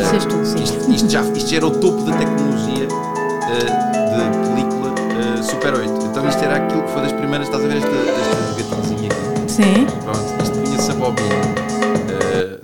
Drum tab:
CC |----------------|----------------|----------------|----------------|
HH |----------------|----------------|----------------|----------------|
SH |xxxxxxxxxxxxxxxx|xxxxxxxxxxxxxxxx|xxxxxxxxxxxxxxxx|----------------|
SD |----------------|----------------|------rr--rr----|----------------|
BD |----------------|----------------|----------------|----------------|

CC |x---------------|----------------|
HH |--o---o---o---o-|--o---o---o---o-|
SH |xxxxxxxxxxxxxxxx|xxxxxxxxxxxxxxxx|
SD |------r---rr----|------rr-r-r--r-|
BD |o---o---o---o---|o---o---o---o---|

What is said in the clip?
Eh, seres tu, sim. Isto, isto já, isto já era o topo da tecnologia eh, de película eh, Super 8. Então isto era aquilo, foi das primeiras, estás a ver este, este gatilhozinho aqui? Sim. Pronto, isto punha-se a bobine. eh,